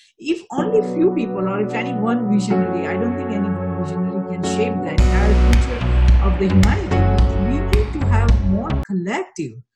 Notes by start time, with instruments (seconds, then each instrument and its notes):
0.58 supersaw synth B2 F#3 D4, grand piano F#3 B3 D4 F#4
2.50 supersaw synth F#2 C#4 A4 C#5, grand piano F#3 A3 C#4 F#4
4.43 grand piano F#3 A3 C#4 F#4
4.71 supersaw synth B2 F#3 D4 B4 F#5
4.98 fm bass B1, grand piano F#3 B3 D4 F#4, kick, crash, downlifter
5.53 finger snap, kick
5.81 fm bass B1
6.08 kick
6.50 fm bass F#2
6.63 fm bass F#2, finger snap, kick
6.91 fm bass F#1, grand piano F#3 A3 C#4 F#4, supersaw synth A3 C#4
7.18 kick
7.73 finger snap, kick
8.01 fm bass F#1
8.29 kick
8.70 fm bass C#2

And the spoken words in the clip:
if only few people or if any one visionary i don't think any one visionary can shape the entire future of the humanity. We, we need to have more collective